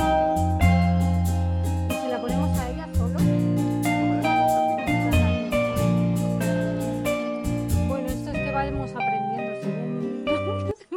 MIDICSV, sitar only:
0, 0, Header, 1, 2, 480
1, 0, Start_track
1, 0, Key_signature, -3, "minor"
1, 0, Tempo, 644468
1, 453, Time_signature, 4, 2, 24, 8
1, 7978, End_track
2, 0, Start_track
2, 0, Title_t, "Sitar"
2, 0, Program_c, 0, 104
2, 0, Note_on_c, 0, 63, 77
2, 425, Note_off_c, 0, 63, 0
2, 461, Note_on_c, 0, 60, 91
2, 1388, Note_off_c, 0, 60, 0
2, 1414, Note_on_c, 0, 60, 69
2, 2157, Note_off_c, 0, 60, 0
2, 2866, Note_on_c, 0, 62, 82
2, 3132, Note_off_c, 0, 62, 0
2, 3154, Note_on_c, 0, 63, 89
2, 3537, Note_off_c, 0, 63, 0
2, 3563, Note_on_c, 0, 60, 62
2, 3622, Note_off_c, 0, 60, 0
2, 3627, Note_on_c, 0, 62, 74
2, 3801, Note_off_c, 0, 62, 0
2, 3819, Note_on_c, 0, 58, 80
2, 4088, Note_off_c, 0, 58, 0
2, 4113, Note_on_c, 0, 58, 76
2, 4746, Note_off_c, 0, 58, 0
2, 4770, Note_on_c, 0, 56, 66
2, 5221, Note_off_c, 0, 56, 0
2, 5248, Note_on_c, 0, 58, 66
2, 5991, Note_off_c, 0, 58, 0
2, 7978, End_track
0, 0, End_of_file